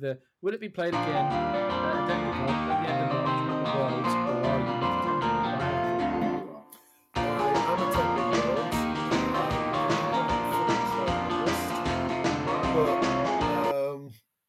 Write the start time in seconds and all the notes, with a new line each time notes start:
0.92 A#1 A#2 F3 A#3 D4 F4 D5 F5 A#5
1.14 A#3 D4 F4 D5 F5 G5 A#5, muted fingered electric bass stroke
1.30 D#2 A#2 F3 G3 A#3 D4 F4 D5 F5 A#5
1.53 A#2 G3 A#3 D4 F4 D5 F5 G5, muted fingered electric bass stroke
1.69 F2 A#2 F3 G3 A#3 D4 F4 C5 D5 F5 A5
1.92 A#3 D4 F4 D5 F5 A#5, muted fingered electric bass stroke
2.08 D2 A#2 F3 A#3 D4 F4 A#5
2.31 F2 A#2 F3 A#3 D4 F4 D5 F5 A#5
2.47 D#2 D#3 A#3 D#4 G4 D#5 G5 A#5
2.70 G2 A#3 D#4 G4 G5 A#5
2.87 C3 D#3 A#3 C4 D#4 G4 D#5 F5 A#5
3.09 D#3 A#3 C4 D#4 G4 D5 D#5 G5 A#5, muted fingered electric bass stroke
3.25 C3 D#3 A#3 C4 D#4 G4 C5 D#5 G5 A5
3.49 A#3 D#4 G4 D#5 G5 A5, muted fingered electric bass stroke
3.64 A1 D#3 A#3 D#4 G4 D#5 G5 C6
3.88 D#3 A#3 D#4 G4 D#5 G5 A#5, muted fingered electric bass stroke
4.04 A#1 A#2 F3 A#3 D4 F4 C5 D5 F5 A#5
4.27 A#3 D4 F4 D5 F5 A#5, muted fingered electric bass stroke
4.43 D#2 A#2 F3 G3 A#3 D4 F4 F5 A5
4.66 A#2 G3 A#3 D4 F4 D5 F5 A#5, muted fingered electric bass stroke
4.81 F2 A#2 F3 G3 A#3 D4 F4 C5 D5 F5 A#5
5.04 A#3 D4 F4 C5 D5 F5 A#5, muted fingered electric bass stroke
5.21 D2 A#2 F3 A#3 D4 F4 A#4 D5 F5 A#5
5.43 A#1 A#2 F3 A#3 D4 F4 G4 D5 F5 G5
5.59 F1 F2 C3 D#3 A3 D#4 F4 C5 F5 A5
5.82 A#1 D#3 A3 D#4 F4 C5 F5
5.86 A5
5.98 D2 F2 C3 D3 D#3 A3 D#4 F4 C5 F5 A5
6.21 F2 D3 D#3 A3 D#4 F4 C5 F5 A5, muted fingered electric bass stroke
7.15 A#1 A#2 F3 A#3 D4 F4 D5 F5 A#5, kick, closed hi-hat
7.39 A#2 F3 A#3 D4 F4 G#4 D5 F5 C6, muted fingered electric bass stroke, closed hi-hat
7.54 A#1 A#2 F3 G3 A#3 D4 F4 A#4 D5 F5, snare, closed hi-hat
7.77 A#2 G3 A#3 D4 F4 C#5 D5 F5 A#5, muted fingered electric bass stroke, closed hi-hat
7.93 F2 A#2 F3 A#3 D4 F4 A#4 D5 F5 C6, kick, closed hi-hat
8.16 A#2 F3 A#3 D4 F4 C#5 D5 F5 A#5, muted fingered electric bass stroke, closed hi-hat
8.31 D2 A#2 F3 A#3 D4 D5 A#5, snare, closed hi-hat
8.35 F4
8.55 A#2 F3 A#3 D4 F4 D5 F5 A#5, muted fingered electric bass stroke, closed hi-hat
8.71 D#2 D#3 A#3 D#4 G4 D#5 G5 A#5, kick, closed hi-hat
8.94 D#3 A#3 D#4 G4 D#5 G5 A#5, muted fingered electric bass stroke, closed hi-hat
9.10 D#2 D#3 A#3 C4 D#4 G4 D#5 G5 A#5, snare, closed hi-hat
9.34 D#3 A#3 C4 D#4 G4 D#5 G5 A5, muted fingered electric bass stroke, closed hi-hat
9.48 A#2 D#3 A#3 D#4 G4 D#5 G5 A#5, kick, closed hi-hat
9.72 D#3 A#3 D#4 F4 G4 C#5 D#5 G5 A#5, muted fingered electric bass stroke, closed hi-hat
9.88 A1 D#3 A#3 D#4 F4 G4 C#5 G5 A#5, snare, closed hi-hat
10.11 D#3 A#3 C#4 D#4 G4 A#4 D#5 G5 A#5, muted fingered electric bass stroke, closed hi-hat
10.28 A#1 A#2 F3 A#3 D4 F4 A#4 D5 F5 A#5, kick, closed hi-hat
10.50 A#2 F3 A#3 D4 F4 A#4 D5 F5 A#5, muted fingered electric bass stroke, closed hi-hat
10.66 A#1 A#2 F3 G3 A#3 D4 F4 D5 F5, snare, closed hi-hat
10.90 A#2 G3 A#3 D4 F4 D5 F5 A#5, muted fingered electric bass stroke, closed hi-hat
11.06 F2 A#2 F3 A#3 D4 F4 D5 F5 A#5, kick, closed hi-hat
11.29 A#2 F3 A#3 D4 F4 D5 F5 A5, muted fingered electric bass stroke, closed hi-hat
11.45 F2 A#2 F3 A#3 D4 F4 D5 A#5, snare, closed hi-hat
11.68 A#2 F3 A#3 D4 F4 D5 F5 G5, muted fingered electric bass stroke, closed hi-hat
11.84 F1 F2 C3 D#3 A3 D#4 F4 C5 F5 A5, kick, closed hi-hat
12.07 F2 C3 D#3 A3 D#4 F4 C5 F5 A5, muted fingered electric bass stroke, closed hi-hat
12.23 F1 F2 D3 D#3 A3 D#4 F4 C5 F5 A5, snare, closed hi-hat
12.47 F2 D3 D#3 A3 D#4 F4 C5 D#5 F5 A5, muted fingered electric bass stroke, closed hi-hat
12.62 C2 F2 C3 D#3 A3 D#4 F4 C5 D#5 F5 A5, kick, closed hi-hat
12.85 F2 C3 D#3 A3 D#4 F4 C5 C#5 F5 A5, muted fingered electric bass stroke, closed hi-hat
13.01 C2 F2 C3 D#3 A3 D#4 F4 C5 C#5 A5, snare, closed hi-hat
13.24 F2 C3 D#3 A3 C4 D#4 F4 G#4 C5 F5 A5, muted fingered electric bass stroke, snare
13.40 A#1 A#2 F3 A#3 D4 F4 A#4 D5 F5 A#5, kick, closed hi-hat
13.64 A#2 F3 A#3 D4 F4 A#4 D5 F5 A#5, muted fingered electric bass stroke, closed hi-hat